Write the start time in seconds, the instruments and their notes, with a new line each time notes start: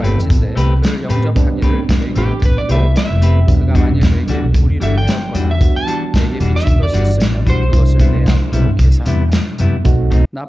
Already playing: reed electric piano G3 B3 C4 E4, electric slide guitar A4
0.02 fingered electric bass G1, clean electric guitar A3 C4 G4 B4, closed hi-hat
0.17 fingered electric bass E2
0.30 fingered electric bass A1, kick, closed hi-hat
0.55 fingered electric bass C2, clean electric guitar A3 C4 G4 B4, closed hi-hat
0.83 snare, closed hi-hat
1.09 fingered electric bass A2, clean electric guitar A3 C4 G4 B4, closed hi-hat
1.36 reed electric piano G3 B3 C4 D4, kick, closed hi-hat
1.62 clean electric guitar A3 C4 G4 B4, kick, closed hi-hat
1.89 kick, snare, closed hi-hat
2.15 fingered electric bass A1, clean electric guitar A3 C4 G4 B4, electric slide guitar G4, closed hi-hat
2.42 fingered electric bass A1, electric slide guitar B4, kick, closed hi-hat
2.58 electric slide guitar D5
2.68 fingered electric bass C2, reed electric piano G3 B3 C4 E4, clean electric guitar A3 C4 G4 B4, electric slide guitar E5, closed hi-hat
2.96 electric slide guitar E5, snare, closed hi-hat
3.10 fingered electric bass F1
3.21 clean electric guitar A3 C4 G4 B4, closed hi-hat
3.47 fingered electric bass E1, reed electric piano F#3 G3 B3 D4, kick, closed hi-hat
3.74 clean electric guitar E3 G3 D4 F#4, kick, closed hi-hat
3.89 fingered electric bass E1
4.01 kick, snare, closed hi-hat
4.28 fingered electric bass D2, clean electric guitar E3 G3 D4 F#4, closed hi-hat
4.43 fingered electric bass B1
4.54 fingered electric bass E1, kick, closed hi-hat
4.80 fingered electric bass G1, clean electric guitar E3 G3 D4 F#4, electric slide guitar E5, closed hi-hat
4.98 electric slide guitar G5
5.07 snare, closed hi-hat
5.34 fingered electric bass E2, clean electric guitar E3 G3 D4 F#4, closed hi-hat
5.51 electric slide guitar E5
5.60 reed electric piano G3 B3 D4 F#4, kick, closed hi-hat
5.76 electric slide guitar A5
5.87 clean electric guitar E3 G3 D4 F#4, closed hi-hat
6.14 kick, snare, closed hi-hat
6.40 fingered electric bass E1, clean electric guitar E3 G3 D4 F#4, closed hi-hat
6.56 electric slide guitar E5, snare
6.67 fingered electric bass E1, kick, closed hi-hat
6.83 electric slide guitar D5
6.93 fingered electric bass G1, clean electric guitar E3 G3 D4 F#4, closed hi-hat
7.19 fingered electric bass A1, snare, closed hi-hat
7.46 fingered electric bass B1, clean electric guitar E3 G3 D4 F#4, electric slide guitar C5, kick, closed hi-hat
7.72 fingered electric bass C2, reed electric piano B2 G3 D4 E4, kick, closed hi-hat
7.99 clean electric guitar C3 G3 B3 E4, kick, closed hi-hat
8.13 fingered electric bass C2
8.26 kick, snare, closed hi-hat
8.52 fingered electric bass B1, clean electric guitar C3 G3 B3 E4, closed hi-hat
8.66 fingered electric bass G2
8.79 fingered electric bass C2, kick, closed hi-hat
9.05 fingered electric bass E2, clean electric guitar C3 G3 B3 E4, closed hi-hat
9.32 snare, closed hi-hat
9.58 fingered electric bass F#2, clean electric guitar C3 G3 B3 E4, closed hi-hat
9.84 fingered electric bass B1, reed electric piano A3 C4 D#4 F#4, kick, closed hi-hat
10.10 clean electric guitar B2 A3 C4 D#4, kick, closed hi-hat